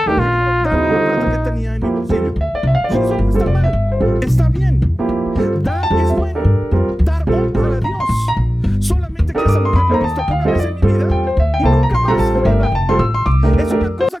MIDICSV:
0, 0, Header, 1, 5, 480
1, 0, Start_track
1, 0, Tempo, 272851
1, 1253, Time_signature, 4, 2, 24, 8
1, 24784, End_track
2, 0, Start_track
2, 0, Title_t, "Grand piano"
2, 0, Program_c, 0, 0
2, 125, Note_on_c, 0, 51, 59
2, 128, Note_on_c, 0, 57, 54
2, 132, Note_on_c, 0, 62, 54
2, 143, Note_on_c, 0, 70, 64
2, 146, Note_on_c, 0, 67, 53
2, 281, Note_off_c, 0, 51, 0
2, 283, Note_off_c, 0, 57, 0
2, 285, Note_off_c, 0, 62, 0
2, 290, Note_off_c, 0, 70, 0
2, 292, Note_off_c, 0, 67, 0
2, 1271, Note_on_c, 0, 54, 52
2, 1272, Note_on_c, 0, 49, 54
2, 1274, Note_on_c, 0, 59, 51
2, 1290, Note_on_c, 0, 64, 47
2, 1293, Note_on_c, 0, 68, 58
2, 1528, Note_off_c, 0, 49, 0
2, 1528, Note_off_c, 0, 54, 0
2, 1529, Note_off_c, 0, 59, 0
2, 1537, Note_off_c, 0, 64, 0
2, 1539, Note_off_c, 0, 68, 0
2, 1569, Note_on_c, 0, 50, 52
2, 1580, Note_on_c, 0, 55, 52
2, 1583, Note_on_c, 0, 60, 51
2, 1593, Note_on_c, 0, 69, 62
2, 1595, Note_on_c, 0, 65, 50
2, 1981, Note_off_c, 0, 50, 0
2, 1987, Note_off_c, 0, 55, 0
2, 1988, Note_off_c, 0, 60, 0
2, 1993, Note_off_c, 0, 69, 0
2, 1994, Note_off_c, 0, 65, 0
2, 2047, Note_on_c, 0, 48, 58
2, 2051, Note_on_c, 0, 53, 50
2, 2054, Note_on_c, 0, 58, 50
2, 2063, Note_on_c, 0, 63, 54
2, 2069, Note_on_c, 0, 67, 57
2, 2206, Note_off_c, 0, 48, 0
2, 2208, Note_off_c, 0, 53, 0
2, 2209, Note_off_c, 0, 58, 0
2, 2214, Note_off_c, 0, 63, 0
2, 2217, Note_off_c, 0, 67, 0
2, 3202, Note_on_c, 0, 58, 52
2, 3203, Note_on_c, 0, 53, 57
2, 3220, Note_on_c, 0, 64, 54
2, 3230, Note_on_c, 0, 67, 61
2, 3457, Note_off_c, 0, 53, 0
2, 3457, Note_off_c, 0, 58, 0
2, 3466, Note_off_c, 0, 64, 0
2, 3471, Note_off_c, 0, 67, 0
2, 3691, Note_on_c, 0, 55, 62
2, 3695, Note_on_c, 0, 60, 57
2, 3706, Note_on_c, 0, 65, 53
2, 3713, Note_on_c, 0, 69, 69
2, 3942, Note_off_c, 0, 55, 0
2, 3944, Note_off_c, 0, 60, 0
2, 3949, Note_off_c, 0, 65, 0
2, 3953, Note_off_c, 0, 69, 0
2, 4236, Note_on_c, 0, 76, 74
2, 4477, Note_off_c, 0, 76, 0
2, 4485, Note_on_c, 0, 74, 83
2, 4643, Note_off_c, 0, 74, 0
2, 4703, Note_on_c, 0, 76, 75
2, 4820, Note_off_c, 0, 76, 0
2, 4833, Note_on_c, 0, 77, 86
2, 4965, Note_off_c, 0, 77, 0
2, 5002, Note_on_c, 0, 74, 79
2, 5108, Note_on_c, 0, 53, 56
2, 5117, Note_on_c, 0, 58, 49
2, 5130, Note_off_c, 0, 74, 0
2, 5134, Note_on_c, 0, 64, 50
2, 5136, Note_on_c, 0, 67, 64
2, 5182, Note_on_c, 0, 72, 69
2, 5431, Note_off_c, 0, 72, 0
2, 5447, Note_off_c, 0, 67, 0
2, 5473, Note_on_c, 0, 67, 89
2, 5563, Note_off_c, 0, 67, 0
2, 5825, Note_off_c, 0, 53, 0
2, 5829, Note_off_c, 0, 58, 0
2, 5837, Note_off_c, 0, 64, 0
2, 5879, Note_on_c, 0, 55, 62
2, 5890, Note_on_c, 0, 60, 52
2, 5893, Note_on_c, 0, 65, 54
2, 5901, Note_on_c, 0, 69, 67
2, 6048, Note_off_c, 0, 55, 0
2, 6054, Note_off_c, 0, 60, 0
2, 6055, Note_off_c, 0, 65, 0
2, 6059, Note_off_c, 0, 69, 0
2, 6107, Note_on_c, 0, 74, 69
2, 6375, Note_off_c, 0, 74, 0
2, 6398, Note_on_c, 0, 76, 84
2, 6830, Note_off_c, 0, 76, 0
2, 6891, Note_on_c, 0, 72, 62
2, 7041, Note_on_c, 0, 55, 63
2, 7048, Note_on_c, 0, 60, 58
2, 7049, Note_off_c, 0, 72, 0
2, 7056, Note_on_c, 0, 65, 57
2, 7063, Note_on_c, 0, 69, 64
2, 7301, Note_off_c, 0, 55, 0
2, 7305, Note_off_c, 0, 60, 0
2, 7309, Note_off_c, 0, 65, 0
2, 7312, Note_off_c, 0, 69, 0
2, 8774, Note_on_c, 0, 53, 62
2, 8778, Note_on_c, 0, 58, 56
2, 8789, Note_on_c, 0, 64, 57
2, 8799, Note_on_c, 0, 67, 67
2, 9401, Note_off_c, 0, 53, 0
2, 9403, Note_off_c, 0, 58, 0
2, 9409, Note_off_c, 0, 64, 0
2, 9414, Note_off_c, 0, 67, 0
2, 9452, Note_on_c, 0, 55, 60
2, 9462, Note_on_c, 0, 60, 59
2, 9470, Note_on_c, 0, 65, 57
2, 9480, Note_on_c, 0, 69, 66
2, 9710, Note_off_c, 0, 55, 0
2, 9714, Note_off_c, 0, 60, 0
2, 9718, Note_off_c, 0, 65, 0
2, 9724, Note_off_c, 0, 69, 0
2, 9975, Note_on_c, 0, 79, 70
2, 10233, Note_off_c, 0, 79, 0
2, 10257, Note_on_c, 0, 81, 99
2, 10392, Note_on_c, 0, 55, 57
2, 10405, Note_on_c, 0, 65, 49
2, 10406, Note_on_c, 0, 60, 54
2, 10419, Note_on_c, 0, 69, 66
2, 10683, Note_off_c, 0, 81, 0
2, 10725, Note_on_c, 0, 76, 64
2, 10876, Note_off_c, 0, 55, 0
2, 10882, Note_off_c, 0, 65, 0
2, 10883, Note_off_c, 0, 60, 0
2, 10889, Note_off_c, 0, 69, 0
2, 10890, Note_off_c, 0, 76, 0
2, 11171, Note_on_c, 0, 69, 61
2, 11174, Note_on_c, 0, 62, 56
2, 11184, Note_on_c, 0, 67, 53
2, 11193, Note_on_c, 0, 70, 67
2, 11801, Note_off_c, 0, 69, 0
2, 11803, Note_off_c, 0, 62, 0
2, 11808, Note_off_c, 0, 67, 0
2, 11813, Note_off_c, 0, 70, 0
2, 11826, Note_on_c, 0, 55, 65
2, 11842, Note_on_c, 0, 60, 56
2, 11848, Note_on_c, 0, 65, 54
2, 11848, Note_on_c, 0, 70, 67
2, 12098, Note_off_c, 0, 55, 0
2, 12107, Note_off_c, 0, 60, 0
2, 12109, Note_off_c, 0, 65, 0
2, 12109, Note_off_c, 0, 70, 0
2, 12788, Note_on_c, 0, 55, 72
2, 12803, Note_on_c, 0, 60, 66
2, 12805, Note_on_c, 0, 65, 64
2, 12813, Note_on_c, 0, 69, 75
2, 13060, Note_off_c, 0, 55, 0
2, 13068, Note_off_c, 0, 60, 0
2, 13068, Note_off_c, 0, 65, 0
2, 13073, Note_off_c, 0, 69, 0
2, 13275, Note_on_c, 0, 55, 61
2, 13278, Note_on_c, 0, 60, 56
2, 13288, Note_on_c, 0, 65, 53
2, 13303, Note_on_c, 0, 69, 66
2, 13544, Note_off_c, 0, 55, 0
2, 13545, Note_off_c, 0, 60, 0
2, 13550, Note_off_c, 0, 65, 0
2, 13558, Note_off_c, 0, 69, 0
2, 13797, Note_on_c, 0, 82, 81
2, 14066, Note_off_c, 0, 82, 0
2, 14077, Note_on_c, 0, 84, 96
2, 14514, Note_off_c, 0, 84, 0
2, 14569, Note_on_c, 0, 82, 101
2, 14671, Note_off_c, 0, 82, 0
2, 16442, Note_on_c, 0, 69, 67
2, 16450, Note_on_c, 0, 62, 65
2, 16462, Note_on_c, 0, 67, 64
2, 16463, Note_on_c, 0, 70, 75
2, 16501, Note_on_c, 0, 87, 91
2, 16659, Note_off_c, 0, 87, 0
2, 16691, Note_on_c, 0, 86, 84
2, 16953, Note_off_c, 0, 86, 0
2, 16982, Note_on_c, 0, 84, 84
2, 17077, Note_off_c, 0, 69, 0
2, 17081, Note_off_c, 0, 62, 0
2, 17087, Note_off_c, 0, 67, 0
2, 17087, Note_off_c, 0, 70, 0
2, 17139, Note_off_c, 0, 84, 0
2, 17165, Note_on_c, 0, 83, 85
2, 17405, Note_on_c, 0, 58, 62
2, 17407, Note_on_c, 0, 63, 58
2, 17420, Note_on_c, 0, 69, 59
2, 17429, Note_off_c, 0, 83, 0
2, 17431, Note_on_c, 0, 72, 68
2, 17483, Note_on_c, 0, 82, 82
2, 17577, Note_off_c, 0, 58, 0
2, 17578, Note_off_c, 0, 63, 0
2, 17584, Note_off_c, 0, 69, 0
2, 17590, Note_off_c, 0, 72, 0
2, 17630, Note_off_c, 0, 82, 0
2, 17663, Note_on_c, 0, 81, 78
2, 17918, Note_off_c, 0, 81, 0
2, 17924, Note_on_c, 0, 79, 83
2, 18089, Note_off_c, 0, 79, 0
2, 18139, Note_on_c, 0, 77, 75
2, 18381, Note_on_c, 0, 55, 68
2, 18389, Note_on_c, 0, 60, 65
2, 18393, Note_on_c, 0, 65, 60
2, 18395, Note_off_c, 0, 77, 0
2, 18401, Note_on_c, 0, 69, 75
2, 18435, Note_on_c, 0, 75, 86
2, 18544, Note_off_c, 0, 55, 0
2, 18547, Note_off_c, 0, 60, 0
2, 18549, Note_off_c, 0, 65, 0
2, 18554, Note_off_c, 0, 69, 0
2, 18584, Note_off_c, 0, 75, 0
2, 18635, Note_on_c, 0, 74, 81
2, 18788, Note_off_c, 0, 74, 0
2, 19038, Note_on_c, 0, 55, 68
2, 19039, Note_on_c, 0, 60, 56
2, 19044, Note_on_c, 0, 65, 60
2, 19052, Note_on_c, 0, 69, 70
2, 19553, Note_on_c, 0, 79, 79
2, 19751, Note_off_c, 0, 55, 0
2, 19751, Note_off_c, 0, 60, 0
2, 19754, Note_off_c, 0, 65, 0
2, 19758, Note_off_c, 0, 69, 0
2, 19819, Note_off_c, 0, 79, 0
2, 19823, Note_on_c, 0, 72, 71
2, 19995, Note_off_c, 0, 72, 0
2, 20050, Note_on_c, 0, 76, 78
2, 20296, Note_on_c, 0, 79, 94
2, 20307, Note_off_c, 0, 76, 0
2, 20464, Note_on_c, 0, 58, 63
2, 20471, Note_off_c, 0, 79, 0
2, 20479, Note_on_c, 0, 64, 56
2, 20483, Note_on_c, 0, 69, 57
2, 20489, Note_on_c, 0, 72, 64
2, 20503, Note_on_c, 0, 81, 85
2, 20732, Note_off_c, 0, 58, 0
2, 20739, Note_off_c, 0, 64, 0
2, 20742, Note_off_c, 0, 69, 0
2, 20744, Note_off_c, 0, 72, 0
2, 20772, Note_off_c, 0, 81, 0
2, 20812, Note_on_c, 0, 82, 92
2, 20968, Note_off_c, 0, 82, 0
2, 21016, Note_on_c, 0, 84, 98
2, 21250, Note_on_c, 0, 55, 71
2, 21253, Note_on_c, 0, 82, 98
2, 21257, Note_on_c, 0, 60, 66
2, 21264, Note_on_c, 0, 65, 67
2, 21268, Note_off_c, 0, 84, 0
2, 21281, Note_on_c, 0, 69, 80
2, 21427, Note_off_c, 0, 82, 0
2, 21447, Note_on_c, 0, 81, 80
2, 21722, Note_off_c, 0, 81, 0
2, 21728, Note_on_c, 0, 72, 68
2, 21872, Note_off_c, 0, 55, 0
2, 21876, Note_off_c, 0, 60, 0
2, 21879, Note_off_c, 0, 65, 0
2, 21887, Note_off_c, 0, 69, 0
2, 21903, Note_off_c, 0, 72, 0
2, 21909, Note_on_c, 0, 57, 55
2, 21917, Note_on_c, 0, 62, 52
2, 21917, Note_on_c, 0, 76, 78
2, 21921, Note_on_c, 0, 67, 54
2, 21921, Note_on_c, 0, 70, 65
2, 22171, Note_off_c, 0, 57, 0
2, 22175, Note_off_c, 0, 62, 0
2, 22177, Note_off_c, 0, 67, 0
2, 22177, Note_off_c, 0, 70, 0
2, 22195, Note_off_c, 0, 76, 0
2, 22220, Note_on_c, 0, 79, 88
2, 22389, Note_off_c, 0, 79, 0
2, 22432, Note_on_c, 0, 81, 88
2, 22674, Note_on_c, 0, 84, 93
2, 22675, Note_on_c, 0, 55, 72
2, 22679, Note_on_c, 0, 60, 69
2, 22685, Note_on_c, 0, 65, 69
2, 22692, Note_off_c, 0, 81, 0
2, 22695, Note_on_c, 0, 69, 75
2, 22842, Note_off_c, 0, 55, 0
2, 22843, Note_off_c, 0, 60, 0
2, 22846, Note_off_c, 0, 65, 0
2, 22852, Note_off_c, 0, 69, 0
2, 22854, Note_off_c, 0, 84, 0
2, 22857, Note_on_c, 0, 88, 92
2, 23124, Note_on_c, 0, 84, 93
2, 23143, Note_off_c, 0, 88, 0
2, 23317, Note_off_c, 0, 84, 0
2, 23324, Note_on_c, 0, 86, 94
2, 23503, Note_off_c, 0, 86, 0
2, 23625, Note_on_c, 0, 57, 70
2, 23632, Note_on_c, 0, 62, 64
2, 23642, Note_on_c, 0, 67, 63
2, 23654, Note_on_c, 0, 70, 71
2, 24075, Note_off_c, 0, 57, 0
2, 24079, Note_off_c, 0, 62, 0
2, 24084, Note_off_c, 0, 67, 0
2, 24090, Note_off_c, 0, 70, 0
2, 24105, Note_on_c, 0, 57, 69
2, 24108, Note_on_c, 0, 62, 68
2, 24112, Note_on_c, 0, 67, 67
2, 24126, Note_on_c, 0, 70, 76
2, 24272, Note_off_c, 0, 57, 0
2, 24274, Note_off_c, 0, 62, 0
2, 24276, Note_off_c, 0, 67, 0
2, 24282, Note_off_c, 0, 70, 0
2, 24638, Note_on_c, 0, 72, 94
2, 24784, Note_off_c, 0, 72, 0
2, 24784, End_track
3, 0, Start_track
3, 0, Title_t, "Trumpet"
3, 0, Program_c, 1, 56
3, 131, Note_on_c, 1, 67, 81
3, 331, Note_on_c, 1, 65, 93
3, 358, Note_off_c, 1, 67, 0
3, 1144, Note_on_c, 1, 63, 81
3, 1170, Note_off_c, 1, 65, 0
3, 2737, Note_off_c, 1, 63, 0
3, 24784, End_track
4, 0, Start_track
4, 0, Title_t, "Upright bass"
4, 0, Program_c, 2, 32
4, 107, Note_on_c, 2, 40, 67
4, 278, Note_off_c, 2, 40, 0
4, 301, Note_on_c, 2, 34, 80
4, 1211, Note_off_c, 2, 34, 0
4, 1260, Note_on_c, 2, 39, 74
4, 2172, Note_off_c, 2, 39, 0
4, 2222, Note_on_c, 2, 34, 72
4, 3135, Note_off_c, 2, 34, 0
4, 3189, Note_on_c, 2, 41, 70
4, 3652, Note_off_c, 2, 41, 0
4, 3680, Note_on_c, 2, 40, 86
4, 4138, Note_off_c, 2, 40, 0
4, 4149, Note_on_c, 2, 38, 78
4, 4421, Note_off_c, 2, 38, 0
4, 4630, Note_on_c, 2, 36, 90
4, 4902, Note_off_c, 2, 36, 0
4, 5126, Note_on_c, 2, 33, 72
4, 5583, Note_off_c, 2, 33, 0
4, 5602, Note_on_c, 2, 31, 84
4, 6062, Note_off_c, 2, 31, 0
4, 6085, Note_on_c, 2, 29, 81
4, 6544, Note_off_c, 2, 29, 0
4, 6562, Note_on_c, 2, 31, 84
4, 7023, Note_off_c, 2, 31, 0
4, 7046, Note_on_c, 2, 33, 73
4, 7501, Note_off_c, 2, 33, 0
4, 7511, Note_on_c, 2, 35, 90
4, 7978, Note_off_c, 2, 35, 0
4, 8009, Note_on_c, 2, 36, 80
4, 8468, Note_off_c, 2, 36, 0
4, 8481, Note_on_c, 2, 40, 92
4, 8752, Note_off_c, 2, 40, 0
4, 8950, Note_on_c, 2, 41, 76
4, 9227, Note_off_c, 2, 41, 0
4, 9422, Note_on_c, 2, 43, 85
4, 9895, Note_off_c, 2, 43, 0
4, 9925, Note_on_c, 2, 41, 75
4, 10376, Note_off_c, 2, 41, 0
4, 10386, Note_on_c, 2, 40, 88
4, 10850, Note_off_c, 2, 40, 0
4, 10861, Note_on_c, 2, 39, 70
4, 11327, Note_off_c, 2, 39, 0
4, 11338, Note_on_c, 2, 43, 85
4, 11622, Note_off_c, 2, 43, 0
4, 11809, Note_on_c, 2, 41, 77
4, 12098, Note_off_c, 2, 41, 0
4, 12297, Note_on_c, 2, 38, 89
4, 12775, Note_off_c, 2, 38, 0
4, 12787, Note_on_c, 2, 34, 75
4, 13260, Note_off_c, 2, 34, 0
4, 13274, Note_on_c, 2, 33, 86
4, 13737, Note_off_c, 2, 33, 0
4, 13748, Note_on_c, 2, 31, 80
4, 14028, Note_off_c, 2, 31, 0
4, 14231, Note_on_c, 2, 33, 92
4, 14702, Note_off_c, 2, 33, 0
4, 14716, Note_on_c, 2, 34, 77
4, 15185, Note_off_c, 2, 34, 0
4, 15197, Note_on_c, 2, 31, 92
4, 15665, Note_off_c, 2, 31, 0
4, 15682, Note_on_c, 2, 38, 76
4, 15956, Note_off_c, 2, 38, 0
4, 16166, Note_on_c, 2, 39, 94
4, 16438, Note_off_c, 2, 39, 0
4, 16630, Note_on_c, 2, 43, 79
4, 17101, Note_off_c, 2, 43, 0
4, 17118, Note_on_c, 2, 41, 89
4, 17584, Note_off_c, 2, 41, 0
4, 17604, Note_on_c, 2, 39, 78
4, 18067, Note_off_c, 2, 39, 0
4, 18080, Note_on_c, 2, 38, 92
4, 18544, Note_off_c, 2, 38, 0
4, 18558, Note_on_c, 2, 41, 74
4, 19023, Note_off_c, 2, 41, 0
4, 19039, Note_on_c, 2, 43, 88
4, 19502, Note_off_c, 2, 43, 0
4, 19518, Note_on_c, 2, 40, 75
4, 19981, Note_off_c, 2, 40, 0
4, 19997, Note_on_c, 2, 38, 88
4, 20454, Note_off_c, 2, 38, 0
4, 20464, Note_on_c, 2, 36, 77
4, 20932, Note_off_c, 2, 36, 0
4, 20944, Note_on_c, 2, 34, 88
4, 21411, Note_off_c, 2, 34, 0
4, 21422, Note_on_c, 2, 33, 80
4, 21888, Note_off_c, 2, 33, 0
4, 21903, Note_on_c, 2, 31, 97
4, 22363, Note_off_c, 2, 31, 0
4, 22374, Note_on_c, 2, 29, 76
4, 22841, Note_off_c, 2, 29, 0
4, 22852, Note_on_c, 2, 33, 88
4, 23319, Note_off_c, 2, 33, 0
4, 23330, Note_on_c, 2, 36, 80
4, 23793, Note_off_c, 2, 36, 0
4, 23803, Note_on_c, 2, 40, 90
4, 24272, Note_off_c, 2, 40, 0
4, 24288, Note_on_c, 2, 41, 76
4, 24752, Note_off_c, 2, 41, 0
4, 24784, End_track
5, 0, Start_track
5, 0, Title_t, "Muted upright bass strokes"
5, 4454, Note_on_c, 9, 29, 37
5, 4630, Note_off_c, 9, 29, 0
5, 4941, Note_on_c, 9, 29, 38
5, 5116, Note_off_c, 9, 29, 0
5, 8780, Note_on_c, 9, 29, 35
5, 8956, Note_off_c, 9, 29, 0
5, 9253, Note_on_c, 9, 29, 37
5, 9429, Note_off_c, 9, 29, 0
5, 11634, Note_on_c, 9, 29, 39
5, 11810, Note_off_c, 9, 29, 0
5, 12124, Note_on_c, 9, 29, 37
5, 12300, Note_off_c, 9, 29, 0
5, 14053, Note_on_c, 9, 29, 40
5, 14228, Note_off_c, 9, 29, 0
5, 15989, Note_on_c, 9, 29, 41
5, 16165, Note_off_c, 9, 29, 0
5, 16452, Note_on_c, 9, 29, 38
5, 16628, Note_off_c, 9, 29, 0
5, 24784, End_track
0, 0, End_of_file